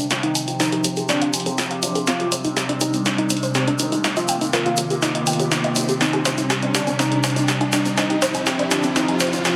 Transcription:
Already playing: synth drone C3, riser
0.11 analog synth pad F3 C4 G4, synth pluck F4, snare, closed hi-hat, shaker
0.23 analog synth lead D#4, synth pluck F5, closed hi-hat
0.35 synth pluck G#5, closed hi-hat, shaker
0.48 synth pluck F4, closed hi-hat, shaker
0.60 analog synth lead D#4, synth pluck C5, snare, closed hi-hat, shaker
0.72 synth pluck G4, closed hi-hat
0.84 synth pluck G4, closed hi-hat, low conga, shaker
0.96 synth pluck G#4, closed hi-hat, shaker
1.09 analog synth lead D4, synth pluck F4, snare, closed hi-hat, shaker
1.22 synth pluck F5, closed hi-hat
1.34 synth pluck G#5, closed hi-hat, shaker
1.40 closed hi-hat
1.46 synth pluck G#4, closed hi-hat, low conga, shaker
1.58 synth pluck F4, snare, closed hi-hat, shaker
1.71 synth pluck F5, closed hi-hat
1.83 synth pluck F4, closed hi-hat, low conga, shaker
1.95 synth pluck G#4, closed hi-hat, shaker
2.07 analog synth pad C3 G3 D4, synth pluck C4, analog synth lead F4, snare, closed hi-hat, shaker
2.20 synth pluck G4, closed hi-hat
2.32 synth pluck C5, closed hi-hat, shaker
2.44 synth pluck D#4, closed hi-hat, shaker
2.57 synth pluck G4, snare, closed hi-hat, shaker
2.69 synth pluck D4, closed hi-hat
2.81 analog synth lead D#4, synth pluck G4, closed hi-hat, low conga, shaker
2.93 synth pluck C4, closed hi-hat, shaker
3.06 synth pluck D#4, snare, closed hi-hat, low conga, shaker
3.18 synth pluck D#4, analog synth lead D#4, closed hi-hat
3.30 synth pluck C4, closed hi-hat, shaker
3.37 closed hi-hat
3.43 synth pluck C5, closed hi-hat, shaker
3.55 analog synth lead C4, synth pluck G4, snare, closed hi-hat, shaker
3.68 synth pluck D4, closed hi-hat
3.79 synth pluck D4, analog synth lead D#4, closed hi-hat, low conga, shaker
3.92 synth pluck D#4, closed hi-hat, shaker
4.04 analog synth pad D#3 A#3 F4, synth pluck D#4, snare, closed hi-hat, shaker
4.17 analog synth lead F4, synth pluck D#5, closed hi-hat, shaker
4.28 synth pluck G5, closed hi-hat, shaker
4.41 synth pluck D#4, closed hi-hat, shaker
4.53 analog synth lead F4, synth pluck A#4, snare, closed hi-hat, shaker
4.66 synth pluck F4, closed hi-hat
4.77 synth pluck F4, closed hi-hat, low conga, shaker
4.90 synth pluck G4, closed hi-hat, shaker
5.02 analog synth lead D#4, synth pluck D#4, snare, closed hi-hat, shaker
5.15 synth pluck D#5, closed hi-hat
5.27 synth pluck G5, closed hi-hat, shaker
5.33 closed hi-hat
5.39 synth pluck G4, closed hi-hat, low conga, shaker
5.52 synth pluck D#4, snare, closed hi-hat, shaker
5.64 synth pluck D#5, closed hi-hat
5.76 synth pluck D#4, closed hi-hat, low conga, shaker
5.89 synth pluck G4, closed hi-hat, shaker
6.01 analog synth pad C3 G3 D4, synth pluck C4, analog synth lead D#4, snare, closed hi-hat, shaker
6.13 synth pluck G4, closed hi-hat, low woodblock
6.25 synth pluck C5, snare, closed hi-hat, shaker
6.38 synth pluck D#4, closed hi-hat, shaker
6.50 synth pluck G4, snare, closed hi-hat, low woodblock, shaker
6.63 synth pluck D4, closed hi-hat
6.75 analog synth lead D4, synth pluck G4, snare, closed hi-hat, low conga, shaker
6.87 synth pluck C4, closed hi-hat, low woodblock, shaker
6.99 synth pluck C4, analog synth lead D#4, snare, closed hi-hat, low conga, shaker
7.12 synth pluck G4, closed hi-hat
7.24 synth pluck C5, snare, closed hi-hat, low woodblock, shaker
7.30 closed hi-hat
7.36 synth pluck D#4, closed hi-hat, shaker
7.48 synth pluck G4, snare, closed hi-hat, shaker
7.61 synth pluck D4, closed hi-hat, low woodblock
7.73 analog synth lead D4, synth pluck G4, snare, closed hi-hat, low conga, shaker
7.85 synth pluck C4, closed hi-hat, shaker
7.97 analog synth pad F3 C4 G4, synth pluck C4, analog synth lead D#4, snare, closed hi-hat, low woodblock, shaker
8.10 synth pluck G4, closed hi-hat
8.22 synth pluck C5, snare, closed hi-hat, shaker
8.34 synth pluck D#4, closed hi-hat, low woodblock, shaker
8.46 synth pluck G4, snare, closed hi-hat, shaker
8.59 synth pluck D4, closed hi-hat
8.71 analog synth lead D4, synth pluck G4, snare, closed hi-hat, low conga, low woodblock, shaker
8.83 synth pluck C4, closed hi-hat, shaker
8.96 synth pluck C4, analog synth lead D#4, snare, closed hi-hat, shaker
9.08 synth pluck G4, closed hi-hat, low woodblock
9.20 synth pluck C5, snare, closed hi-hat, shaker
9.27 closed hi-hat
9.33 synth pluck D#4, closed hi-hat, low conga, shaker
9.45 synth pluck G4, snare, closed hi-hat, low woodblock, shaker

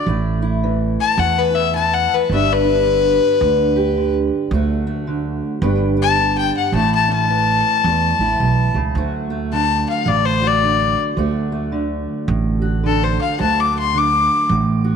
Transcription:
0.06 upright bass A1, steel-string acoustic guitar A2 A3 E4
0.42 steel-string acoustic guitar E4
0.64 steel-string acoustic guitar E3
1.01 fiddle A5
1.18 upright bass E2, steel-string acoustic guitar E2, fiddle F#5
1.38 fiddle B4
1.53 steel-string acoustic guitar E4, fiddle E5
1.75 steel-string acoustic guitar E3, fiddle A5
1.94 fiddle F#5
2.15 fiddle B4
2.29 upright bass G1, steel-string acoustic guitar G2 B3 D4
2.34 steel-string acoustic guitar G4, fiddle E5
2.53 fiddle B4
2.65 steel-string acoustic guitar D4
2.85 steel-string acoustic guitar D3
3.41 upright bass D2, steel-string acoustic guitar D3
3.76 steel-string acoustic guitar G4
3.97 steel-string acoustic guitar D3
4.51 upright bass D2, steel-string acoustic guitar D2 F#3 A3 F#4
4.87 steel-string acoustic guitar A3
5.07 steel-string acoustic guitar D3
5.62 upright bass G1, steel-string acoustic guitar G2 B3 D4 G4
5.97 steel-string acoustic guitar D4
6.02 fiddle A5
6.19 steel-string acoustic guitar D3
6.38 fiddle G5
6.58 fiddle F#5
6.72 upright bass A1, steel-string acoustic guitar A2 A3 C#4 E4, fiddle A5
6.95 fiddle A5
7.08 steel-string acoustic guitar C#4
7.13 fiddle A5
7.30 steel-string acoustic guitar E3
7.84 upright bass E2, steel-string acoustic guitar E2
8.19 upright bass A1, steel-string acoustic guitar E4
8.40 upright bass B1, steel-string acoustic guitar B2
8.74 upright bass C#2, steel-string acoustic guitar C#3
8.95 upright bass D2, steel-string acoustic guitar D2 F#3 A3 F#4
9.30 steel-string acoustic guitar A3
9.52 steel-string acoustic guitar D3, fiddle A5
9.90 fiddle F5
10.06 upright bass A1, steel-string acoustic guitar A2, fiddle D5
10.25 fiddle C5
10.42 steel-string acoustic guitar F#4
10.47 fiddle D5
10.62 steel-string acoustic guitar D3
11.17 steel-string acoustic guitar D2 F#3 A3 F#4, upright bass D2
11.52 steel-string acoustic guitar A3
11.72 steel-string acoustic guitar D3
12.28 upright bass A1, steel-string acoustic guitar A2
12.62 steel-string acoustic guitar F#4
12.83 steel-string acoustic guitar D3, fiddle A4
13.04 fiddle C5
13.22 fiddle F5
13.39 steel-string acoustic guitar D2 F#3 A3 F#4, upright bass D2, fiddle A5
13.60 fiddle D6
13.73 steel-string acoustic guitar A3
13.79 fiddle C6
13.94 steel-string acoustic guitar D3, fiddle D6
14.49 upright bass A1, steel-string acoustic guitar A2
14.84 steel-string acoustic guitar F#4

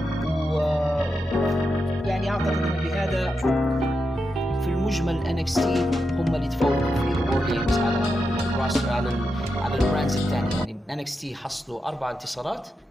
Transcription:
Already playing: fingered electric bass G#1, grand piano C#3 A#3 D#4 F4 C#5, tonewheel organ F3 A#3 D#4 C#6
0.23 tonewheel organ C#6
0.28 fingered electric bass D#2
0.59 tonewheel organ A#5
0.97 fingered electric bass F1, tonewheel organ C#5 D#5 A#5
1.31 fingered electric bass F#1, tonewheel organ G#3 A#3 D#4, grand piano A#3 F#4 G#4
1.36 grand piano C#5
1.43 grand piano D#5
2.04 fingered electric bass G#1, tonewheel organ G#5
2.39 fingered electric bass D#2, tonewheel organ G#3 A#3 D#4 A#4 D#5 F#5
3.10 fingered electric bass B1
3.43 fingered electric bass C2, grand piano C3 C4 G4 A#4, tonewheel organ E3 A#3 D4
3.47 grand piano E5
3.82 clean electric guitar E4 G4
4.15 fingered electric bass G1, clean electric guitar A4
4.36 clean electric guitar E4 G4
4.50 fingered electric bass C2
5.21 fingered electric bass E1
5.55 fingered electric bass F1, tonewheel organ D#3 A#3 C4, grand piano C4 F4 G#4 D#5, snare
5.63 grand piano A#4
5.74 snare
5.92 snare
6.09 high tom
6.27 fingered electric bass A#1, high tom
6.60 fingered electric bass C#2, grand piano C#3 B3 F4 G#4 C#5, tonewheel organ D#3 F3 B3 F4 G#5 B5, mid tom
6.80 mid tom
6.96 tonewheel organ C#6, mid tom
7.15 floor tom
7.32 fingered electric bass F1, tonewheel organ F#6, floor tom
7.50 floor tom
7.66 fingered electric bass F#1, tonewheel organ F#3 G#3 G#5 A#5, grand piano A#3 F#4 G#4, kick, ride bell, tambourine
7.70 tonewheel organ A#3 F6, grand piano F5
8.03 tonewheel organ D#6, ride bell, tambourine
8.39 fingered electric bass F1, tonewheel organ F6, ride bell, tambourine
8.74 fingered electric bass C2, tonewheel organ F6, snare, ride bell, tambourine
9.07 tonewheel organ C#6, ride bell
9.43 fingered electric bass F#1, tonewheel organ C#3 G#3 A#3 F5 C#6, ride bell
9.76 grand piano G2 B3 F4, tonewheel organ D#3 F3 B3
9.80 fingered electric bass G1, grand piano G4 D#5, kick, ride bell, tambourine
10.16 ride bell, tambourine
10.48 fingered electric bass F1, tonewheel organ B5, ride bell, tambourine

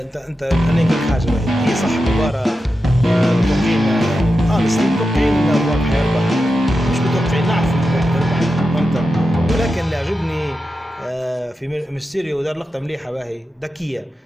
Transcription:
0.50 distorted electric guitar E2 B2 E3, kick, open hi-hat
0.89 distorted electric guitar D3 A3 D4, snare, open hi-hat
1.08 distorted electric guitar E2 B2, kick
1.27 distorted electric guitar E2 B2, kick, open hi-hat
1.47 distorted electric guitar E2 B2 E3
1.67 distorted electric guitar G2 D3 G3, snare, open hi-hat
1.86 distorted electric guitar E2 B2 E3
2.05 distorted electric guitar A2 E3 A3, kick, open hi-hat
2.45 snare, open hi-hat
2.65 kick
2.84 distorted electric guitar E2 B2, kick, open hi-hat
3.04 distorted electric guitar A#2 F3 A#3
3.22 snare, open hi-hat
3.42 distorted electric guitar G2 D3 G3, kick, crash
3.61 distorted electric guitar A2 E3 A3
4.00 distorted electric guitar G2 D3 G3, snare, open hi-hat
4.20 distorted electric guitar A2 E3, kick
4.39 distorted electric guitar A2 E3, kick, open hi-hat
4.59 distorted electric guitar A2 E3 A3
4.78 distorted electric guitar C3 G3 C4, snare, open hi-hat
4.96 distorted electric guitar A2 E3 A3
5.15 distorted electric guitar D3 A3 D4, kick, open hi-hat
5.53 snare, open hi-hat
5.73 kick
5.91 distorted electric guitar A2 E3 A3, kick, open hi-hat
6.29 distorted electric guitar C3 G3 C4, snare, open hi-hat
6.67 distorted electric guitar E2 B2, kick, crash
6.72 distorted electric guitar E3
6.87 kick, crash
7.06 crash
7.26 kick, crash
7.45 crash
7.63 kick, crash
7.82 crash
8.02 kick, crash
8.21 crash
8.40 snare
8.58 high tom
8.77 high tom
8.96 mid tom
9.14 mid tom
9.34 floor tom
9.48 distorted electric guitar E2 B2 E3, kick, snare, crash

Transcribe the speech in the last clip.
انت انت أنا نقول لك حاجة باهي. هي صح المباراة متوقعين آه، يعني honestly متوقعين إن براك حيربح. مش متوقعين نعرف إنه براك بيربح فهمت؟ ولكن اللي عجبني آه، في مي- ميستيريو دار لقطة مليحة باهي ذكية